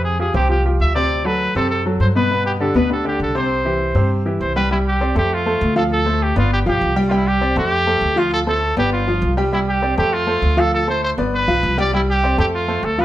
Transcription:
Already playing: upright bass F2, grand piano C3 C4 C5
0.04 trumpet G#4
0.19 grand piano F3 F4 G4, trumpet G#4
0.34 upright bass C2, grand piano C3 C4 C5, trumpet G4
0.49 grand piano F3 F4 G4, trumpet G4
0.65 grand piano F3 F4 G4
0.80 upright bass D2, trumpet E5
0.95 grand piano C3 C4 C5, trumpet D5
1.25 grand piano F#3 F#4 A4, trumpet B4
1.55 upright bass F#2, grand piano C3 C4 C5, trumpet A4
1.70 trumpet A4
1.86 grand piano F#3 F#4 A4
2.00 upright bass G2, trumpet C5
2.16 grand piano B2 B3 B4, trumpet B4
2.31 grand piano B2 B3 B4
2.46 trumpet G4
2.60 grand piano D3 D4 G4, trumpet A4
2.74 upright bass D2, grand piano B2 B3 B4, trumpet B4
2.90 grand piano D3 D4 G4, trumpet A4
3.05 grand piano D3 D4 G4, trumpet G4
3.20 upright bass C2, trumpet A4
3.35 grand piano C3 C4 C5, trumpet C5
3.65 grand piano E3 E4 G4
3.95 upright bass G2, grand piano C3 C4 C5
4.26 grand piano E3 E4 G4
4.41 upright bass C2, trumpet C5
4.56 grand piano G3 G4 G5, trumpet B4
4.71 grand piano G3 G4 G5, trumpet E4
4.87 trumpet G4
5.01 grand piano C4 C5 D5
5.15 upright bass F2, grand piano A3 A4 C5, trumpet G4
5.34 trumpet F4
5.46 grand piano A3 A4 C5
5.61 upright bass D2
5.76 grand piano F3 F4 F5, trumpet A4
5.92 trumpet A4
6.06 grand piano A3 A4 C5
6.23 trumpet G4
6.36 upright bass G1, grand piano B3 B4 D5, trumpet F4
6.53 trumpet G4
6.66 upright bass B1, grand piano F3 F4 F5, trumpet G4
6.81 upright bass C2
6.96 grand piano G3 G4 G5
7.08 grand piano G3 G4 G5, trumpet F4
7.13 trumpet E4
7.28 trumpet G4
7.41 grand piano C4 C5 D5
7.56 upright bass F2, grand piano A3 A4 C5, trumpet G4
7.87 grand piano A3 A4 C5
8.01 upright bass D2
8.16 grand piano F3 F4 F5, trumpet F4
8.33 trumpet A4
8.47 grand piano A3 A4 C5, trumpet A4
8.77 upright bass G1, grand piano B3 B4 D5, trumpet G4
8.93 trumpet F4
9.07 grand piano F3 F4 F5
9.22 upright bass C2
9.37 grand piano G3 G4 G5
9.52 grand piano G3 G4 G5, trumpet E4
9.68 trumpet G4
9.82 grand piano C4 C5 D5
9.97 upright bass F2, grand piano A3 A4 C5, trumpet G4
10.13 trumpet F4
10.27 grand piano A3 A4 C5
10.42 upright bass D2
10.57 grand piano F3 F4 F5, trumpet A4
10.75 trumpet A4
10.87 grand piano A3 A4 C5, trumpet C5
11.05 trumpet C5
11.18 upright bass G1, grand piano B3 B4 D5
11.35 trumpet B4
11.48 upright bass B1, grand piano F3 F4 F5
11.63 upright bass C2
11.78 grand piano G3 G4 G5, trumpet D5
11.93 grand piano G3 G4 G5, trumpet E4
12.10 trumpet G4
12.23 grand piano C4 C5 D5
12.38 upright bass F2, grand piano A3 A4 C5, trumpet G4
12.55 trumpet F4
12.68 grand piano A3 A4 C5
12.83 upright bass D2, trumpet A4
12.98 grand piano F3 F4 F5, trumpet B4

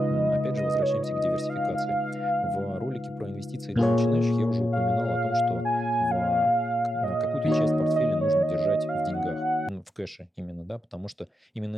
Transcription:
Already playing: fm electric piano C#3 G#3 D#4 F4 B4, soft synth lead D#5
0.57 soft synth lead D#5
0.82 soft synth lead C#5
1.03 soft synth lead D#5
1.49 soft synth lead F5
1.74 soft synth lead F5
3.76 fm electric piano A#2 A#3 F4
3.81 fm electric piano G#4 C#5
4.72 soft synth lead F5
5.65 soft synth lead G#5
6.11 soft synth lead F5
7.03 soft synth lead D#5
7.44 fm electric piano D#3 A#3 D#4
7.50 fm electric piano F#4 C#5
7.96 soft synth lead D#5
8.21 soft synth lead C#5
8.42 soft synth lead D#5
8.89 soft synth lead F5
9.13 soft synth lead F#5

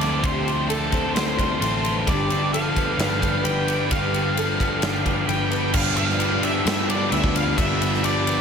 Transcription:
Already playing: picked electric bass D2, overdriven electric guitar D3 F3 A3 C4 D4 A4
0.00 overdriven electric guitar C4 F4, twelve-string acoustic guitar B4, lead electric guitar D5, snare, ride
0.23 picked electric bass D2, overdriven electric guitar D3 F3 A3 D4, twelve-string acoustic guitar G4, lead electric guitar C5, kick, ride
0.45 overdriven electric guitar F3 A3, ride
0.68 overdriven electric guitar F3 C4, twelve-string acoustic guitar A4, lead electric guitar A4, ride
0.92 overdriven electric guitar D3 C4, kick, ride
1.14 picked electric bass D2, overdriven electric guitar A3 D4, twelve-string acoustic guitar B4, lead electric guitar C5, snare, ride
1.38 overdriven electric guitar C4 F4, twelve-string acoustic guitar C5, kick, ride
1.61 picked electric bass A1, overdriven electric guitar C4 A4, lead electric guitar C5, ride
1.83 overdriven electric guitar C4 F4, twelve-string acoustic guitar B4, ride
2.07 picked electric bass G1, overdriven electric guitar G2 D3 F3 B3 D4, twelve-string acoustic guitar G4, lead electric guitar D5, kick, ride
2.30 overdriven electric guitar D3 G3, ride
2.53 overdriven electric guitar F3 B3, twelve-string acoustic guitar A4, lead electric guitar F5, ride
2.75 overdriven electric guitar F3 B3, kick, ride
2.98 picked electric bass G1, overdriven electric guitar G3 D4, twelve-string acoustic guitar B4, lead electric guitar F5, snare, ride
3.22 overdriven electric guitar B3 G4, twelve-string acoustic guitar B4, kick, ride
3.43 picked electric bass G1, overdriven electric guitar B3 G4, lead electric guitar G5, ride
3.66 overdriven electric guitar B3 G4, twelve-string acoustic guitar B4, ride
3.91 picked electric bass G1, overdriven electric guitar G2 D3 F3 B3 D4, twelve-string acoustic guitar G4, lead electric guitar F5, kick, ride
4.12 overdriven electric guitar D3 G3, ride
4.35 overdriven electric guitar F3 B3, twelve-string acoustic guitar A4, ride
4.57 overdriven electric guitar F3 B3, kick, ride
4.82 picked electric bass G1, overdriven electric guitar G3 D4, twelve-string acoustic guitar B4, snare, ride
5.05 overdriven electric guitar B3 G4, twelve-string acoustic guitar B4, kick, ride
5.27 picked electric bass G1, overdriven electric guitar B3 G4, lead electric guitar G5, ride
5.49 overdriven electric guitar B3 G4, twelve-string acoustic guitar B4, ride
5.72 picked electric bass G1, overdriven electric guitar G2 D3 F3 B3 D4 G4, analog synth pad F4 G4 D5 B5, lead electric guitar F5, kick, crash
5.97 lead electric guitar F5, ride
6.10 snare
6.18 overdriven electric guitar D3 F3 B3 D4, ride
6.22 overdriven electric guitar G4
6.42 overdriven electric guitar F3 B3 D4 G4, lead electric guitar E5, ride
6.64 overdriven electric guitar G2 D3 F3 B3 D4, picked electric bass G2, lead electric guitar E5, snare, ride
6.88 overdriven electric guitar F3 B3 D4 G4, lead electric guitar D5, ride
7.11 picked electric bass D2, overdriven electric guitar G2 D3 F3 B3 D4 G4, lead electric guitar E5, ride
7.24 kick
7.36 lead electric guitar F5, ride
7.56 picked electric bass G1, overdriven electric guitar G2 D3 F3 B3 D4 G4, lead electric guitar E5, kick, ride
7.82 ride
7.94 snare
8.02 overdriven electric guitar D3 F3 B3 D4, lead electric guitar D5, ride
8.06 overdriven electric guitar G4
8.25 overdriven electric guitar F3 B3 D4 G4, ride

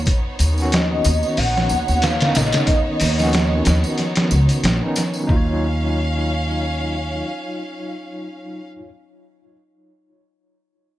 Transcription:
0.06 violin section B3 D#4 C#5, kick, closed hi-hat, tambourine
0.39 upright bass D#2, closed hi-hat, tambourine
0.53 tine electric piano D#3 B3
0.58 tine electric piano C#4, tambourine
0.62 tine electric piano F#4
0.72 soft synth lead D#5, snare, closed hi-hat, tambourine
1.04 upright bass D#2, closed hi-hat, tambourine
1.23 tambourine
1.37 upright bass A#1, soft synth lead F#5, open hi-hat, tambourine
1.57 snare
1.69 upright bass D#2, tambourine
1.88 upright bass D#2, tambourine
2.02 soft synth lead F5, snare, closed hi-hat, tambourine
2.16 tine electric piano D#3 B3
2.20 tine electric piano C#4, snare, closed hi-hat
2.25 tine electric piano D#4
2.35 upright bass A#1, soft synth lead D#5, snare, closed hi-hat, tambourine
2.53 snare, closed hi-hat, tambourine
2.67 kick, closed hi-hat, tambourine
3.00 upright bass D#2, open hi-hat, tambourine
3.14 tine electric piano D#3 B3
3.19 tine electric piano C#4, snare, tambourine
3.24 tine electric piano F#4
3.33 snare, closed hi-hat, tambourine
3.65 upright bass D#2, snare, closed hi-hat, tambourine
3.84 tambourine
3.98 snare, closed hi-hat, tambourine
4.16 snare, closed hi-hat
4.31 upright bass C#2, tambourine
4.49 closed hi-hat, tambourine
4.63 upright bass A#1, snare, closed hi-hat, tambourine
4.79 tine electric piano D#3 B3 C#4
4.84 tine electric piano D#4
4.96 snare, closed hi-hat, tambourine
5.14 tambourine
5.23 tine electric piano F#3
5.27 upright bass D#2, violin section C#4 F5, tine electric piano D#4, kick
5.32 tine electric piano F4
5.37 tine electric piano C#5

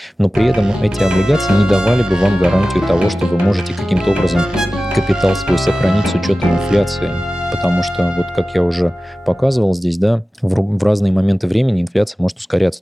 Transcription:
0.35 fingered electric bass F1, grand piano F3 F4 F5, high bongo, high conga, high timbale, long guiro
0.54 high bongo, high conga, high timbale, claves
0.73 grand piano G#3 G#4 G#5, high bongo, high conga, low timbale, short guiro
0.91 fingered electric bass A#1, trumpet section C5, high bongo, high conga, high timbale, short guiro
0.95 trumpet section E5
1.11 grand piano C4 C5 C6, high bongo, high conga, low conga, high timbale, long guiro, claves
1.31 grand piano F3 F4 F5, trumpet section C#5 F5, high bongo, high conga, low conga
1.48 fingered electric bass G1, high bongo, low bongo, high conga, high timbale, low timbale, short guiro
1.68 grand piano C#4 C#5 C#6, trumpet section C#5 F5, high conga, short guiro
1.87 high bongo, high conga, high timbale, long guiro, claves
2.06 grand piano F4 F5 F6, trumpet section A#4 C#5, high bongo, high conga
2.25 grand piano C#4 C#5 C#6, high bongo, high conga, high timbale, low timbale, short guiro
2.43 fingered electric bass C2, grand piano G3 G4 G5, trumpet section G4 C5, high conga, high timbale, short guiro, claves
2.63 high bongo, high conga, high timbale, long guiro
2.82 grand piano E3 E4 E5, high bongo, high conga
3.01 fingered electric bass F2, high bongo, low bongo, high conga, high timbale, low timbale, short guiro, claves
3.21 grand piano C4 C5 C6, high bongo, high conga, high timbale, short guiro
3.39 grand piano F3 F4 F5, high bongo, high conga, high timbale, long guiro
3.59 high bongo, high conga, high timbale, claves
3.77 grand piano G#3 G#4 G#5, high bongo, high conga, low timbale, short guiro
3.96 fingered electric bass A#1, trumpet section C5 E5, high bongo, high conga, high timbale, short guiro
4.15 grand piano C4 C5 C6, high bongo, high conga, low conga, high timbale, long guiro, claves
4.35 grand piano F3 F4 F5, trumpet section C#5 F5, high bongo, high conga, low conga
4.53 fingered electric bass G1, trumpet section F5 G#5, high bongo, low bongo, high conga, high timbale, low timbale, short guiro
4.72 grand piano C#4 C#5 C#6, trumpet section C#5 G5, high conga, short guiro
4.91 high bongo, high conga, high timbale, long guiro, claves
5.10 grand piano F4 F5 F6, trumpet section C#5 F5, high bongo, high conga
5.29 grand piano C#4 C#5 C#6, high bongo, high conga, high timbale, low timbale, short guiro
5.47 fingered electric bass C2, grand piano G3 G4 G5, trumpet section C5 E5, high conga, high timbale, short guiro, claves
5.67 high bongo, high conga, high timbale, long guiro
5.85 fingered electric bass E2, grand piano E3 E4 E5, high bongo, high conga
6.04 fingered electric bass F2, high bongo, low bongo, high conga, high timbale, low timbale, short guiro, claves
6.22 grand piano C4 C5 C6, high bongo, high conga, high timbale, short guiro
6.41 fingered electric bass F1, grand piano F3 C4 F4 G#4 C5 F5, trumpet section F5, low bongo, low conga, low timbale, long guiro, claves

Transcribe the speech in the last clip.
Но при этом эти облигации не давали бы вам гарантию того, что вы можете каким-то образом капитал свой сохранить с учетом инфляции потому что, вот как я уже показывал здесь, да, в, в разные моменты времени инфляция может ускоряться.